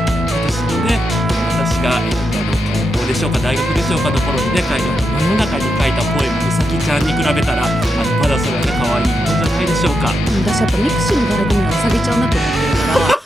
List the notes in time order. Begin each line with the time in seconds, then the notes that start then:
Already playing: A2 A3 G#4 E5
0.06 E2 A2 E3, kick, closed hi-hat
0.27 A1 A2 E3 A3, closed hi-hat
0.32 C#5
0.48 A1 A2 E3 G#4 B4, kick, snare, closed hi-hat
0.68 E2 A2 E3 C#4 A4, closed hi-hat
0.89 A1 A2 E3 A3 F#4, kick, closed hi-hat
1.09 A2 E3 A3 E4, snare, closed hi-hat
1.29 A1 A2 E3 A3 G#4, kick, snare, closed hi-hat
1.50 A1 A2 E3 A3, closed hi-hat
1.71 E2 A2 E3, kick, closed hi-hat
1.91 A1 A2 E3 A3, closed hi-hat
2.11 A1 A2 E3 G#4, kick, snare, closed hi-hat
2.31 G#1 G#2 E3 G#3, closed hi-hat
2.52 G#1 G#2 E3 G#3, kick, closed hi-hat
2.73 G#2 E3 B3, closed hi-hat
2.93 G#1 G#2 E3 G#3 E4, kick, snare, closed hi-hat
3.12 G#1 G#2 E3 B3, closed hi-hat
3.34 D2 G#2 E3 G#3, kick, closed hi-hat
3.53 G#1 G#2 E3 G#3 B3 C5, closed hi-hat
3.75 G#1 G#2 E3 E4, kick, snare, closed hi-hat
3.95 E1 G#2 E3 D4 C5, closed hi-hat
4.16 F#1 F#3 A3 C#4 E4, kick, closed hi-hat
4.36 F#3 A3 C5, closed hi-hat
4.56 F#1 F#3 A3 C#4 E4, kick, snare, closed hi-hat
4.77 F#1 F#3 A3 C5, closed hi-hat
4.97 C#2 F#3 A3 E4, kick, closed hi-hat
5.17 F#1 F#3 A3 C#4 C5, closed hi-hat
5.39 F#1 F#3 A3 E4, kick, snare, closed hi-hat
5.59 G#1 F#3 A3 C#4 C5, closed hi-hat
5.79 A1 A2 E3 A3 E4, kick, closed hi-hat
6.00 A2 E3 G#3 E4, closed hi-hat
6.19 A1 A2 E3 A3 E4, kick, snare, clap, closed hi-hat
6.40 A1 A2 E3 G#3, closed hi-hat
6.60 E2 A2 E3, kick, closed hi-hat
6.80 A1 A2 E3 G#3 A3, clap, closed hi-hat
7.01 A1 A2 E3 E4 F#5, kick, snare, clap, closed hi-hat
7.21 E2 A2 E3 C#4 E5, closed hi-hat
7.42 A1 A2 E3 A3 F#5, kick, closed hi-hat
7.62 A2 E3 G#3 E5, snare, closed hi-hat
7.82 A1 A2 E3 A3 E4 C#5, kick, snare, clap, closed hi-hat
8.04 A1 A2 E3 G#3 B4, closed hi-hat
8.23 E2 A2 E3 A4, kick, closed hi-hat
8.43 A1 A2 E3 G#3 A3, clap, closed hi-hat
8.64 F#1 A2 E3 E4 F#5, kick, snare, clap, closed hi-hat
8.84 G#1 G#2 E3 G#3 E5, closed hi-hat
9.04 G#1 G#2 E3 G#3 F#5, kick, closed hi-hat
9.25 G#2 E3 B3 E5, snare, closed hi-hat
9.45 G#1 G#2 E3 G#3 E4 C#5, kick, snare, clap, closed hi-hat
9.65 G#1 G#2 E3 B3 B4, closed hi-hat
9.86 D2 G#2 E3 G#3 G#4, kick, closed hi-hat
10.06 G#1 G#2 E3 G#3 B3, clap, closed hi-hat
10.27 G#1 G#2 E3 E4, kick, snare, clap, closed hi-hat
10.46 D2 G#2 E3 D4 F#4, closed hi-hat
10.66 G#1 G#2 E3 G#3, kick, closed hi-hat
10.71 B4
10.87 G#2 E3 B3, closed hi-hat
11.09 G#1 G#2 E3 G#3 E4, kick, snare, clap, closed hi-hat
11.29 G#1 G#2 E3 B3, closed hi-hat
11.50 D2 G#2 E3 G#3 F#4, kick, closed hi-hat
11.70 G#1 G#2 E3 G#3 B3 E4, clap, closed hi-hat
11.90 G#1 G#2 E3 E4, kick, snare, clap, closed hi-hat
12.10 D2 G#2 E3 D4, closed hi-hat
12.31 F#1 F#2 C#3 F#3 A3 C#4 G#4, kick, crash
12.35 F#4
12.53 F#1 A4, open hi-hat
12.73 F#1, kick, snare
12.93 F#1 B4, open hi-hat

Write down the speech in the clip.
私のね、あの、私が、えっ、と、あの、高校でしょうか、大学でしょうかの頃にね、かいあの、真夜中に書いたポエム、うさぎちゃんに比べたら、あの、まだそれはね、可愛いもんじゃないでしょうか。でも私やっぱミクシーの醍醐味はうさぎちゃんだと思ってるから